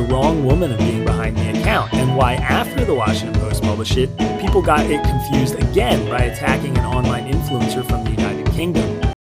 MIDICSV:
0, 0, Header, 1, 6, 480
1, 0, Start_track
1, 0, Key_signature, 3, "major"
1, 0, Tempo, 284360
1, 842, Time_signature, 4, 2, 24, 8
1, 15413, End_track
2, 0, Start_track
2, 0, Title_t, "Clean electric guitar"
2, 0, Program_c, 0, 27
2, 167, Note_on_c, 0, 78, 107
2, 822, Note_off_c, 0, 78, 0
2, 830, Note_on_c, 0, 76, 102
2, 1112, Note_off_c, 0, 76, 0
2, 1116, Note_on_c, 0, 73, 97
2, 1311, Note_off_c, 0, 73, 0
2, 1325, Note_on_c, 0, 71, 90
2, 1590, Note_on_c, 0, 69, 101
2, 1599, Note_off_c, 0, 71, 0
2, 2063, Note_off_c, 0, 69, 0
2, 3230, Note_on_c, 0, 83, 98
2, 3509, Note_off_c, 0, 83, 0
2, 3515, Note_on_c, 0, 78, 92
2, 3708, Note_off_c, 0, 78, 0
2, 3715, Note_on_c, 0, 81, 86
2, 4012, Note_off_c, 0, 81, 0
2, 4012, Note_on_c, 0, 78, 98
2, 4200, Note_off_c, 0, 78, 0
2, 4212, Note_on_c, 0, 76, 99
2, 4476, Note_on_c, 0, 71, 96
2, 4483, Note_off_c, 0, 76, 0
2, 4671, Note_off_c, 0, 71, 0
2, 4694, Note_on_c, 0, 73, 90
2, 4965, Note_off_c, 0, 73, 0
2, 4984, Note_on_c, 0, 71, 90
2, 5158, Note_on_c, 0, 76, 102
2, 5166, Note_off_c, 0, 71, 0
2, 6092, Note_off_c, 0, 76, 0
2, 7065, Note_on_c, 0, 78, 100
2, 7331, Note_off_c, 0, 78, 0
2, 7351, Note_on_c, 0, 78, 97
2, 7538, Note_off_c, 0, 78, 0
2, 7538, Note_on_c, 0, 83, 104
2, 8292, Note_off_c, 0, 83, 0
2, 8326, Note_on_c, 0, 80, 107
2, 9259, Note_off_c, 0, 80, 0
2, 10232, Note_on_c, 0, 74, 92
2, 10237, Note_on_c, 0, 78, 100
2, 10431, Note_off_c, 0, 78, 0
2, 10437, Note_off_c, 0, 74, 0
2, 10442, Note_on_c, 0, 73, 84
2, 10461, Note_on_c, 0, 76, 99
2, 10707, Note_off_c, 0, 73, 0
2, 10723, Note_off_c, 0, 76, 0
2, 10730, Note_on_c, 0, 73, 98
2, 10919, Note_off_c, 0, 73, 0
2, 11403, Note_on_c, 0, 81, 107
2, 11679, Note_off_c, 0, 81, 0
2, 11702, Note_on_c, 0, 81, 97
2, 11909, Note_off_c, 0, 81, 0
2, 11909, Note_on_c, 0, 78, 91
2, 12609, Note_off_c, 0, 78, 0
2, 12629, Note_on_c, 0, 78, 115
2, 13568, Note_off_c, 0, 78, 0
2, 15229, Note_on_c, 0, 79, 110
2, 15413, Note_off_c, 0, 79, 0
2, 15413, End_track
3, 0, Start_track
3, 0, Title_t, "Steel-string acoustic guitar"
3, 0, Program_c, 1, 25
3, 0, Note_on_c, 1, 47, 94
3, 354, Note_on_c, 1, 50, 92
3, 366, Note_on_c, 1, 56, 88
3, 378, Note_on_c, 1, 59, 94
3, 389, Note_on_c, 1, 64, 85
3, 609, Note_off_c, 1, 64, 0
3, 629, Note_on_c, 1, 64, 72
3, 631, Note_off_c, 1, 50, 0
3, 637, Note_off_c, 1, 56, 0
3, 643, Note_off_c, 1, 59, 0
3, 671, Note_on_c, 1, 59, 48
3, 806, Note_off_c, 1, 47, 0
3, 825, Note_off_c, 1, 64, 0
3, 835, Note_on_c, 1, 45, 78
3, 847, Note_off_c, 1, 59, 0
3, 1310, Note_on_c, 1, 52, 80
3, 1325, Note_on_c, 1, 57, 91
3, 1336, Note_on_c, 1, 61, 93
3, 1346, Note_on_c, 1, 64, 98
3, 1576, Note_off_c, 1, 64, 0
3, 1589, Note_off_c, 1, 52, 0
3, 1596, Note_on_c, 1, 64, 59
3, 1597, Note_off_c, 1, 57, 0
3, 1602, Note_off_c, 1, 61, 0
3, 1627, Note_on_c, 1, 61, 43
3, 1759, Note_off_c, 1, 45, 0
3, 1789, Note_off_c, 1, 64, 0
3, 1799, Note_on_c, 1, 40, 85
3, 1805, Note_off_c, 1, 61, 0
3, 2272, Note_on_c, 1, 52, 90
3, 2292, Note_on_c, 1, 57, 84
3, 2302, Note_on_c, 1, 61, 82
3, 2307, Note_on_c, 1, 64, 97
3, 2535, Note_off_c, 1, 64, 0
3, 2550, Note_off_c, 1, 52, 0
3, 2555, Note_on_c, 1, 64, 63
3, 2560, Note_off_c, 1, 57, 0
3, 2565, Note_off_c, 1, 61, 0
3, 2593, Note_on_c, 1, 61, 59
3, 2721, Note_off_c, 1, 40, 0
3, 2749, Note_off_c, 1, 64, 0
3, 2765, Note_on_c, 1, 45, 80
3, 2768, Note_off_c, 1, 61, 0
3, 3230, Note_on_c, 1, 52, 83
3, 3244, Note_on_c, 1, 57, 97
3, 3260, Note_on_c, 1, 61, 96
3, 3275, Note_on_c, 1, 64, 93
3, 3494, Note_off_c, 1, 64, 0
3, 3509, Note_off_c, 1, 52, 0
3, 3514, Note_on_c, 1, 64, 59
3, 3516, Note_off_c, 1, 57, 0
3, 3524, Note_off_c, 1, 61, 0
3, 3559, Note_on_c, 1, 61, 43
3, 3685, Note_off_c, 1, 45, 0
3, 3709, Note_off_c, 1, 64, 0
3, 3727, Note_on_c, 1, 40, 90
3, 3731, Note_off_c, 1, 61, 0
3, 4188, Note_on_c, 1, 52, 74
3, 4200, Note_on_c, 1, 57, 83
3, 4221, Note_on_c, 1, 61, 95
3, 4228, Note_on_c, 1, 64, 90
3, 4457, Note_off_c, 1, 64, 0
3, 4468, Note_off_c, 1, 52, 0
3, 4475, Note_off_c, 1, 57, 0
3, 4477, Note_on_c, 1, 64, 65
3, 4485, Note_off_c, 1, 61, 0
3, 4517, Note_on_c, 1, 61, 53
3, 4646, Note_off_c, 1, 40, 0
3, 4670, Note_off_c, 1, 64, 0
3, 4690, Note_off_c, 1, 61, 0
3, 4692, Note_on_c, 1, 45, 88
3, 5148, Note_on_c, 1, 52, 90
3, 5163, Note_on_c, 1, 57, 97
3, 5175, Note_on_c, 1, 61, 102
3, 5183, Note_on_c, 1, 64, 98
3, 5408, Note_off_c, 1, 64, 0
3, 5428, Note_on_c, 1, 64, 58
3, 5429, Note_off_c, 1, 52, 0
3, 5436, Note_off_c, 1, 57, 0
3, 5442, Note_off_c, 1, 61, 0
3, 5467, Note_on_c, 1, 61, 43
3, 5609, Note_off_c, 1, 45, 0
3, 5626, Note_off_c, 1, 64, 0
3, 5643, Note_on_c, 1, 44, 83
3, 5646, Note_off_c, 1, 61, 0
3, 6104, Note_off_c, 1, 44, 0
3, 6124, Note_on_c, 1, 42, 89
3, 6579, Note_off_c, 1, 42, 0
3, 6586, Note_on_c, 1, 40, 82
3, 7067, Note_on_c, 1, 50, 84
3, 7081, Note_on_c, 1, 56, 93
3, 7095, Note_on_c, 1, 59, 85
3, 7106, Note_on_c, 1, 64, 97
3, 7335, Note_off_c, 1, 64, 0
3, 7349, Note_off_c, 1, 50, 0
3, 7355, Note_on_c, 1, 64, 56
3, 7356, Note_off_c, 1, 56, 0
3, 7363, Note_off_c, 1, 59, 0
3, 7390, Note_on_c, 1, 59, 48
3, 7517, Note_off_c, 1, 40, 0
3, 7545, Note_on_c, 1, 47, 84
3, 7550, Note_off_c, 1, 64, 0
3, 7568, Note_off_c, 1, 59, 0
3, 8018, Note_on_c, 1, 50, 86
3, 8035, Note_on_c, 1, 56, 87
3, 8040, Note_on_c, 1, 59, 93
3, 8055, Note_on_c, 1, 64, 99
3, 8275, Note_off_c, 1, 64, 0
3, 8296, Note_on_c, 1, 64, 65
3, 8304, Note_off_c, 1, 50, 0
3, 8313, Note_off_c, 1, 56, 0
3, 8315, Note_off_c, 1, 59, 0
3, 8338, Note_on_c, 1, 59, 55
3, 8476, Note_off_c, 1, 47, 0
3, 8500, Note_off_c, 1, 64, 0
3, 8515, Note_on_c, 1, 40, 80
3, 8522, Note_off_c, 1, 59, 0
3, 8986, Note_on_c, 1, 50, 82
3, 9005, Note_on_c, 1, 56, 97
3, 9015, Note_on_c, 1, 59, 90
3, 9032, Note_on_c, 1, 64, 86
3, 9260, Note_off_c, 1, 64, 0
3, 9269, Note_off_c, 1, 50, 0
3, 9278, Note_off_c, 1, 56, 0
3, 9280, Note_on_c, 1, 64, 56
3, 9283, Note_off_c, 1, 59, 0
3, 9315, Note_on_c, 1, 59, 46
3, 9441, Note_off_c, 1, 40, 0
3, 9466, Note_on_c, 1, 47, 95
3, 9473, Note_off_c, 1, 64, 0
3, 9490, Note_off_c, 1, 59, 0
3, 9957, Note_on_c, 1, 50, 78
3, 9967, Note_on_c, 1, 56, 89
3, 9980, Note_on_c, 1, 59, 79
3, 9995, Note_on_c, 1, 64, 94
3, 10217, Note_off_c, 1, 64, 0
3, 10234, Note_off_c, 1, 50, 0
3, 10238, Note_on_c, 1, 64, 60
3, 10239, Note_off_c, 1, 56, 0
3, 10245, Note_off_c, 1, 59, 0
3, 10277, Note_on_c, 1, 59, 56
3, 10396, Note_off_c, 1, 47, 0
3, 10431, Note_off_c, 1, 64, 0
3, 10446, Note_on_c, 1, 45, 81
3, 10451, Note_off_c, 1, 59, 0
3, 10910, Note_on_c, 1, 52, 83
3, 10929, Note_on_c, 1, 57, 92
3, 10936, Note_on_c, 1, 61, 94
3, 10951, Note_on_c, 1, 64, 87
3, 11366, Note_off_c, 1, 45, 0
3, 11377, Note_off_c, 1, 52, 0
3, 11387, Note_off_c, 1, 57, 0
3, 11391, Note_off_c, 1, 61, 0
3, 11398, Note_off_c, 1, 64, 0
3, 11410, Note_on_c, 1, 47, 89
3, 11865, Note_off_c, 1, 47, 0
3, 11872, Note_on_c, 1, 49, 84
3, 12338, Note_off_c, 1, 49, 0
3, 12358, Note_on_c, 1, 50, 85
3, 12811, Note_off_c, 1, 50, 0
3, 12831, Note_on_c, 1, 50, 81
3, 12839, Note_on_c, 1, 57, 93
3, 12854, Note_on_c, 1, 62, 95
3, 12867, Note_on_c, 1, 66, 96
3, 13090, Note_off_c, 1, 66, 0
3, 13110, Note_off_c, 1, 50, 0
3, 13111, Note_on_c, 1, 66, 59
3, 13114, Note_off_c, 1, 57, 0
3, 13121, Note_off_c, 1, 62, 0
3, 13147, Note_on_c, 1, 62, 42
3, 13304, Note_on_c, 1, 45, 94
3, 13307, Note_off_c, 1, 66, 0
3, 13325, Note_off_c, 1, 62, 0
3, 13783, Note_on_c, 1, 50, 83
3, 13807, Note_on_c, 1, 57, 98
3, 13812, Note_on_c, 1, 62, 88
3, 13830, Note_on_c, 1, 66, 97
3, 14233, Note_off_c, 1, 45, 0
3, 14253, Note_off_c, 1, 50, 0
3, 14264, Note_off_c, 1, 57, 0
3, 14267, Note_off_c, 1, 62, 0
3, 14276, Note_off_c, 1, 66, 0
3, 14284, Note_on_c, 1, 40, 90
3, 14742, Note_on_c, 1, 50, 79
3, 14763, Note_on_c, 1, 56, 94
3, 14773, Note_on_c, 1, 59, 87
3, 14785, Note_on_c, 1, 64, 97
3, 15018, Note_off_c, 1, 64, 0
3, 15024, Note_off_c, 1, 50, 0
3, 15035, Note_off_c, 1, 56, 0
3, 15038, Note_on_c, 1, 64, 58
3, 15039, Note_off_c, 1, 59, 0
3, 15071, Note_on_c, 1, 59, 45
3, 15202, Note_off_c, 1, 40, 0
3, 15229, Note_off_c, 1, 64, 0
3, 15232, Note_on_c, 1, 47, 90
3, 15245, Note_off_c, 1, 59, 0
3, 15413, Note_off_c, 1, 47, 0
3, 15413, End_track
4, 0, Start_track
4, 0, Title_t, "Upright bass"
4, 0, Program_c, 2, 32
4, 359, Note_on_c, 2, 35, 97
4, 595, Note_off_c, 2, 35, 0
4, 849, Note_on_c, 2, 33, 87
4, 1081, Note_off_c, 2, 33, 0
4, 1321, Note_on_c, 2, 42, 105
4, 1556, Note_off_c, 2, 42, 0
4, 1812, Note_on_c, 2, 40, 103
4, 2042, Note_off_c, 2, 40, 0
4, 2275, Note_on_c, 2, 42, 106
4, 2513, Note_off_c, 2, 42, 0
4, 2761, Note_on_c, 2, 33, 90
4, 2996, Note_off_c, 2, 33, 0
4, 3240, Note_on_c, 2, 37, 92
4, 3476, Note_off_c, 2, 37, 0
4, 3727, Note_on_c, 2, 40, 99
4, 3960, Note_off_c, 2, 40, 0
4, 4192, Note_on_c, 2, 40, 103
4, 4431, Note_off_c, 2, 40, 0
4, 4692, Note_on_c, 2, 40, 94
4, 4923, Note_off_c, 2, 40, 0
4, 5152, Note_on_c, 2, 42, 97
4, 5391, Note_off_c, 2, 42, 0
4, 5640, Note_on_c, 2, 40, 96
4, 5876, Note_off_c, 2, 40, 0
4, 6113, Note_on_c, 2, 42, 93
4, 6352, Note_off_c, 2, 42, 0
4, 6593, Note_on_c, 2, 28, 93
4, 6833, Note_off_c, 2, 28, 0
4, 7063, Note_on_c, 2, 32, 96
4, 7307, Note_off_c, 2, 32, 0
4, 7554, Note_on_c, 2, 35, 94
4, 7794, Note_off_c, 2, 35, 0
4, 8026, Note_on_c, 2, 35, 96
4, 8269, Note_off_c, 2, 35, 0
4, 8513, Note_on_c, 2, 35, 91
4, 8752, Note_off_c, 2, 35, 0
4, 8990, Note_on_c, 2, 38, 94
4, 9231, Note_off_c, 2, 38, 0
4, 9471, Note_on_c, 2, 35, 105
4, 9712, Note_off_c, 2, 35, 0
4, 9952, Note_on_c, 2, 37, 95
4, 10192, Note_off_c, 2, 37, 0
4, 10443, Note_on_c, 2, 33, 97
4, 10678, Note_off_c, 2, 33, 0
4, 10907, Note_on_c, 2, 37, 99
4, 11149, Note_off_c, 2, 37, 0
4, 11399, Note_on_c, 2, 40, 90
4, 11636, Note_off_c, 2, 40, 0
4, 11853, Note_on_c, 2, 40, 102
4, 12100, Note_off_c, 2, 40, 0
4, 12363, Note_on_c, 2, 38, 91
4, 12597, Note_off_c, 2, 38, 0
4, 12831, Note_on_c, 2, 47, 89
4, 13071, Note_off_c, 2, 47, 0
4, 13319, Note_on_c, 2, 45, 101
4, 13555, Note_off_c, 2, 45, 0
4, 13809, Note_on_c, 2, 39, 101
4, 14040, Note_off_c, 2, 39, 0
4, 14280, Note_on_c, 2, 28, 91
4, 14515, Note_off_c, 2, 28, 0
4, 14754, Note_on_c, 2, 32, 95
4, 14991, Note_off_c, 2, 32, 0
4, 15244, Note_on_c, 2, 35, 99
4, 15413, Note_off_c, 2, 35, 0
4, 15413, End_track
5, 0, Start_track
5, 0, Title_t, "Muted upright bass strokes"
5, 170, Note_on_c, 9, 29, 69
5, 339, Note_off_c, 9, 29, 0
5, 649, Note_on_c, 9, 29, 76
5, 818, Note_off_c, 9, 29, 0
5, 1117, Note_on_c, 9, 29, 73
5, 1286, Note_off_c, 9, 29, 0
5, 1612, Note_on_c, 9, 29, 72
5, 1781, Note_off_c, 9, 29, 0
5, 2568, Note_on_c, 9, 29, 80
5, 2736, Note_off_c, 9, 29, 0
5, 3039, Note_on_c, 9, 29, 75
5, 3208, Note_off_c, 9, 29, 0
5, 3533, Note_on_c, 9, 29, 67
5, 3701, Note_off_c, 9, 29, 0
5, 5448, Note_on_c, 9, 29, 73
5, 5617, Note_off_c, 9, 29, 0
5, 6405, Note_on_c, 9, 29, 79
5, 6574, Note_off_c, 9, 29, 0
5, 6888, Note_on_c, 9, 29, 73
5, 7057, Note_off_c, 9, 29, 0
5, 7347, Note_on_c, 9, 29, 74
5, 7515, Note_off_c, 9, 29, 0
5, 7840, Note_on_c, 9, 29, 67
5, 8009, Note_off_c, 9, 29, 0
5, 8319, Note_on_c, 9, 29, 71
5, 8488, Note_off_c, 9, 29, 0
5, 9273, Note_on_c, 9, 29, 77
5, 9441, Note_off_c, 9, 29, 0
5, 10247, Note_on_c, 9, 29, 72
5, 10415, Note_off_c, 9, 29, 0
5, 10729, Note_on_c, 9, 29, 70
5, 10898, Note_off_c, 9, 29, 0
5, 11199, Note_on_c, 9, 29, 69
5, 11367, Note_off_c, 9, 29, 0
5, 12144, Note_on_c, 9, 29, 75
5, 12313, Note_off_c, 9, 29, 0
5, 13115, Note_on_c, 9, 29, 73
5, 13284, Note_off_c, 9, 29, 0
5, 13612, Note_on_c, 9, 29, 66
5, 13781, Note_off_c, 9, 29, 0
5, 14074, Note_on_c, 9, 29, 77
5, 14243, Note_off_c, 9, 29, 0
5, 14567, Note_on_c, 9, 29, 70
5, 14736, Note_off_c, 9, 29, 0
5, 15046, Note_on_c, 9, 29, 74
5, 15215, Note_off_c, 9, 29, 0
5, 15413, End_track
6, 0, Start_track
6, 0, Title_t, "Drums"
6, 169, Note_on_c, 9, 36, 91
6, 338, Note_off_c, 9, 36, 0
6, 367, Note_on_c, 9, 38, 98
6, 367, Note_on_c, 9, 46, 48
6, 535, Note_off_c, 9, 38, 0
6, 535, Note_off_c, 9, 46, 0
6, 843, Note_on_c, 9, 46, 52
6, 846, Note_on_c, 9, 36, 116
6, 1012, Note_off_c, 9, 46, 0
6, 1015, Note_off_c, 9, 36, 0
6, 1334, Note_on_c, 9, 38, 127
6, 1334, Note_on_c, 9, 46, 56
6, 1503, Note_off_c, 9, 38, 0
6, 1503, Note_off_c, 9, 46, 0
6, 1808, Note_on_c, 9, 36, 124
6, 1815, Note_on_c, 9, 46, 64
6, 1977, Note_off_c, 9, 36, 0
6, 1983, Note_off_c, 9, 46, 0
6, 2092, Note_on_c, 9, 36, 85
6, 2261, Note_off_c, 9, 36, 0
6, 2285, Note_on_c, 9, 38, 64
6, 2454, Note_off_c, 9, 38, 0
6, 2580, Note_on_c, 9, 38, 89
6, 2748, Note_off_c, 9, 38, 0
6, 2760, Note_on_c, 9, 49, 97
6, 2765, Note_on_c, 9, 36, 105
6, 2929, Note_off_c, 9, 49, 0
6, 2934, Note_off_c, 9, 36, 0
6, 3248, Note_on_c, 9, 38, 127
6, 3248, Note_on_c, 9, 46, 48
6, 3417, Note_off_c, 9, 38, 0
6, 3417, Note_off_c, 9, 46, 0
6, 3729, Note_on_c, 9, 36, 125
6, 3735, Note_on_c, 9, 46, 57
6, 3897, Note_off_c, 9, 36, 0
6, 3904, Note_off_c, 9, 46, 0
6, 4012, Note_on_c, 9, 36, 86
6, 4180, Note_off_c, 9, 36, 0
6, 4209, Note_on_c, 9, 38, 99
6, 4209, Note_on_c, 9, 46, 46
6, 4377, Note_off_c, 9, 38, 0
6, 4377, Note_off_c, 9, 46, 0
6, 4689, Note_on_c, 9, 36, 101
6, 4697, Note_on_c, 9, 46, 54
6, 4858, Note_off_c, 9, 36, 0
6, 4866, Note_off_c, 9, 46, 0
6, 5172, Note_on_c, 9, 38, 120
6, 5172, Note_on_c, 9, 46, 58
6, 5340, Note_off_c, 9, 38, 0
6, 5340, Note_off_c, 9, 46, 0
6, 5644, Note_on_c, 9, 36, 127
6, 5645, Note_on_c, 9, 46, 58
6, 5812, Note_off_c, 9, 36, 0
6, 5814, Note_off_c, 9, 46, 0
6, 5924, Note_on_c, 9, 36, 88
6, 6093, Note_off_c, 9, 36, 0
6, 6111, Note_on_c, 9, 38, 94
6, 6111, Note_on_c, 9, 46, 53
6, 6280, Note_off_c, 9, 38, 0
6, 6280, Note_off_c, 9, 46, 0
6, 6588, Note_on_c, 9, 46, 51
6, 6594, Note_on_c, 9, 36, 99
6, 6757, Note_off_c, 9, 46, 0
6, 6763, Note_off_c, 9, 36, 0
6, 7077, Note_on_c, 9, 38, 117
6, 7077, Note_on_c, 9, 46, 54
6, 7246, Note_off_c, 9, 38, 0
6, 7246, Note_off_c, 9, 46, 0
6, 7551, Note_on_c, 9, 36, 127
6, 7552, Note_on_c, 9, 46, 58
6, 7720, Note_off_c, 9, 36, 0
6, 7721, Note_off_c, 9, 46, 0
6, 7837, Note_on_c, 9, 36, 80
6, 8005, Note_off_c, 9, 36, 0
6, 8038, Note_on_c, 9, 38, 113
6, 8038, Note_on_c, 9, 46, 46
6, 8207, Note_off_c, 9, 38, 0
6, 8207, Note_off_c, 9, 46, 0
6, 8509, Note_on_c, 9, 46, 52
6, 8511, Note_on_c, 9, 36, 120
6, 8677, Note_off_c, 9, 46, 0
6, 8680, Note_off_c, 9, 36, 0
6, 8988, Note_on_c, 9, 38, 113
6, 8988, Note_on_c, 9, 46, 56
6, 9156, Note_off_c, 9, 38, 0
6, 9156, Note_off_c, 9, 46, 0
6, 9469, Note_on_c, 9, 46, 62
6, 9474, Note_on_c, 9, 36, 127
6, 9638, Note_off_c, 9, 46, 0
6, 9643, Note_off_c, 9, 36, 0
6, 9760, Note_on_c, 9, 36, 84
6, 9929, Note_off_c, 9, 36, 0
6, 9957, Note_on_c, 9, 38, 112
6, 9957, Note_on_c, 9, 46, 48
6, 10126, Note_off_c, 9, 38, 0
6, 10126, Note_off_c, 9, 46, 0
6, 10438, Note_on_c, 9, 46, 50
6, 10441, Note_on_c, 9, 36, 106
6, 10606, Note_off_c, 9, 46, 0
6, 10610, Note_off_c, 9, 36, 0
6, 10917, Note_on_c, 9, 38, 117
6, 10917, Note_on_c, 9, 46, 53
6, 11086, Note_off_c, 9, 38, 0
6, 11086, Note_off_c, 9, 46, 0
6, 11398, Note_on_c, 9, 46, 51
6, 11402, Note_on_c, 9, 36, 127
6, 11567, Note_off_c, 9, 46, 0
6, 11571, Note_off_c, 9, 36, 0
6, 11686, Note_on_c, 9, 36, 90
6, 11855, Note_off_c, 9, 36, 0
6, 11873, Note_on_c, 9, 38, 96
6, 11873, Note_on_c, 9, 46, 44
6, 12042, Note_off_c, 9, 38, 0
6, 12042, Note_off_c, 9, 46, 0
6, 12363, Note_on_c, 9, 46, 49
6, 12364, Note_on_c, 9, 36, 106
6, 12532, Note_off_c, 9, 46, 0
6, 12533, Note_off_c, 9, 36, 0
6, 12832, Note_on_c, 9, 38, 114
6, 12832, Note_on_c, 9, 46, 54
6, 13000, Note_off_c, 9, 38, 0
6, 13000, Note_off_c, 9, 46, 0
6, 13318, Note_on_c, 9, 46, 61
6, 13321, Note_on_c, 9, 36, 121
6, 13487, Note_off_c, 9, 46, 0
6, 13490, Note_off_c, 9, 36, 0
6, 13606, Note_on_c, 9, 36, 86
6, 13775, Note_off_c, 9, 36, 0
6, 13799, Note_on_c, 9, 38, 102
6, 13799, Note_on_c, 9, 46, 50
6, 13968, Note_off_c, 9, 38, 0
6, 13968, Note_off_c, 9, 46, 0
6, 14282, Note_on_c, 9, 46, 53
6, 14283, Note_on_c, 9, 36, 114
6, 14450, Note_off_c, 9, 46, 0
6, 14452, Note_off_c, 9, 36, 0
6, 14762, Note_on_c, 9, 38, 113
6, 14762, Note_on_c, 9, 46, 54
6, 14931, Note_off_c, 9, 38, 0
6, 14931, Note_off_c, 9, 46, 0
6, 15234, Note_on_c, 9, 46, 58
6, 15245, Note_on_c, 9, 36, 127
6, 15403, Note_off_c, 9, 46, 0
6, 15413, Note_off_c, 9, 36, 0
6, 15413, End_track
0, 0, End_of_file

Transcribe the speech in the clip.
wrong woman of being behind the account, and why, after the Washington Post published it, people got it confused again by attacking an online influencer from the United Kingdom.